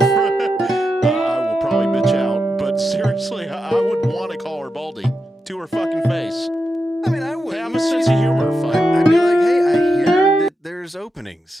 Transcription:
steel-string acoustic guitar
Already playing: C4 A#4
0.00 C3 G4
0.59 F4
0.69 F#4
1.02 C3 E4
1.71 G3
2.03 C3 G3
2.39 D4
3.04 C3
3.71 A#4
4.03 C3
5.04 C3
5.73 E4
6.05 C3
7.06 C3
7.74 E4
8.06 C3
8.40 D3
8.73 E3 F#4
9.06 F3 F4
9.74 D#4
10.06 F3 F#4
10.23 G4

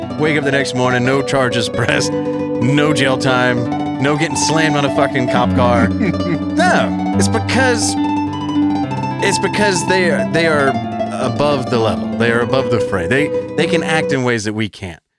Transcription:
nylon-string guitar
0.02 B2
0.10 D5
0.18 D5
0.25 D5
0.35 B3
0.43 E5
0.52 E5
0.60 E5
0.75 F#5
0.84 F#5
0.91 F#5
0.99 B3
1.05 D5
1.13 D5
1.20 D5
1.28 B3
1.35 C#5
1.42 C#5
1.51 C#5
1.59 B3
1.67 C#5
1.74 C#5
1.82 C#5
1.89 D3
1.97 B4
2.04 B4
2.12 B4
2.16 B3
2.25 B4
2.33 B4
2.39 B4
2.55 B4
2.62 B4
2.68 B4
2.77 B3
2.85 C#5
2.90 C#5
2.97 C#5
3.05 B3
3.12 D5
3.20 D5
3.29 D5
3.36 B3
3.42 D5
3.49 D5
3.57 D5
3.65 D3
3.72 F#5
3.79 F#5
3.86 F#5
3.95 D4
4.00 G5
4.08 G5
4.15 G5
4.30 A5
4.36 A5
4.42 A5
4.51 D4
4.57 F#5
4.64 F#5
4.70 F#5
4.78 D4
4.87 E5
4.96 E5
5.01 E5
5.10 D4
5.18 E5
5.28 E5
5.37 E5
5.43 F#2
5.50 D5
5.57 D5
5.64 D5
5.71 D4
5.78 D5
5.82 D5
5.91 D5
6.05 D5
6.14 D5
6.20 D5
6.28 D4
6.34 D5
6.42 D5
6.50 D5
6.58 F#3
6.66 E5
6.79 E5
6.86 D4
6.92 F#5
6.99 F#5
7.06 F#5
7.13 G2
7.20 G5
7.27 G5
7.34 G5
7.40 D4
7.47 A5
7.54 A5
7.60 A5
7.74 G5
7.82 G5
7.89 G5
7.97 D4
8.04 A5
8.09 A5
8.16 A5
8.27 D3
8.33 B5
8.41 B5
8.49 B5
8.55 D4
8.62 G5
8.70 G5
8.75 G5
8.83 C3
8.91 A5
8.97 A5
9.03 A5
9.11 E4
9.19 A5
9.26 A5
9.32 A5
9.46 A5
9.53 A5
9.61 A5
9.68 E4
9.75 A5
9.81 A5
9.88 A5
9.96 G3
10.04 E5
10.11 E5
10.19 E5
10.25 E4
10.31 E5
10.36 E5
10.44 E5
10.52 A2
10.59 F5
10.67 F5
10.74 F5
10.84 F4
10.92 E5
10.99 E5
11.06 E5
11.21 D5
11.28 D5
11.36 D5
11.43 F4
11.52 D5
11.58 D5
11.67 D5
11.74 A3
11.80 D5
11.88 D5
11.97 D5
12.04 F4
12.12 C5
12.20 C5
12.27 C5
12.34 B2
12.41 B4
12.49 B4
12.59 B4
12.64 D#4
12.72 B4
12.79 B4
12.87 B4
13.02 B4
13.11 B4
13.19 B4
13.27 D#4
13.34 B4
13.41 B4
13.48 B4
13.57 F#3
13.66 B4
13.72 B4
13.79 B4
13.88 D#4
13.95 B4
14.03 B4
14.10 B4

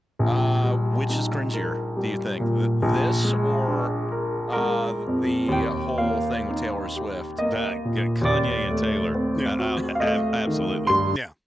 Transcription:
grand piano
0.19 A#1
0.64 G3
1.09 D#4
1.54 A#4
1.97 G3
2.40 A#2
2.82 A#1
3.24 G#3
3.68 D4
4.12 A#4
4.53 G#3 A#4
5.07 F2
5.48 D#2 G5
5.98 A#3 F5
6.50 D#4
6.96 G4
7.39 A#3 D#5
7.85 A#2
8.21 D#2 D5
8.70 A3
9.15 C4
9.59 F#4
9.95 F5
10.00 A3 D#5
10.47 D#3
10.87 G2 C6

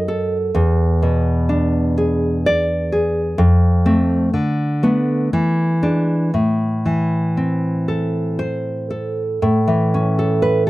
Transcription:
nylon-string guitar
Already playing: F#2 D#5
0.08 A4
0.55 E2
1.02 B2
1.49 D4
1.98 G#4
2.46 D5
2.92 G#4
3.38 F2
3.86 A3 C4
4.34 D3
4.83 A3 B3
5.33 E3
5.83 G#3 D4
6.34 A2
6.86 E3
7.37 C4
7.88 A4
8.39 C5
8.90 A4
9.42 A2
9.68 E3
9.94 C#4
10.19 A4
10.42 B4
10.67 A4

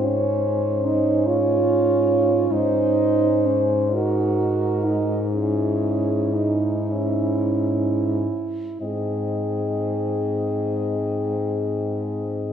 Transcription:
french horn
Already playing: G#2 C5
0.02 C#4
0.85 D#4
1.27 F4 C#5
2.51 G#2 D#4 C5
3.46 C#4
3.94 D#4 F#4 A#4
4.84 D#4
5.31 C#4 E4 G#4
6.34 D#4
6.89 C#4 E4
8.80 G#2 C4 G#4 D#5

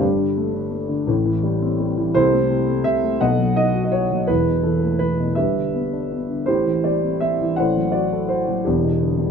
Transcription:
grand piano
0.00 G1 G2 D4 G4
0.19 D3
0.37 A3
0.54 D3
0.71 A3
0.89 D3
1.07 A1 A2
1.25 E3
1.43 G3
1.62 C4
1.80 G3
1.98 E3
2.14 C2 C3 E4 A4 C5
2.33 A3
2.50 C3
2.68 A3
2.84 C3 E5
3.03 A3
3.21 B1 B2 A4 D#5 F#5
3.39 F#3
3.56 D#4 D#5
3.75 F#4
3.84 D#5
3.92 D#4 C#5
4.11 F#3
4.27 E1 E2 E4 B4
4.48 B2
4.63 E3 A4
4.83 A3
4.99 E3 B4
5.20 B2
5.35 G1 G2 G4 B4 E5
5.57 D3
5.74 B3
5.93 D4
6.12 B3
6.30 D3
6.46 A1 A2 E4 G4 C5
6.66 E3
6.84 G3 D5
7.04 C4
7.21 G3 E5
7.41 E3
7.56 A1 A2 C5 D5 F#5
7.77 F#3
7.92 F#4 D5
8.13 A4
8.28 F#4 C5
8.48 F#3
8.65 E1 E2 B3 D4 G4
8.84 B2
9.01 D3
9.18 G3

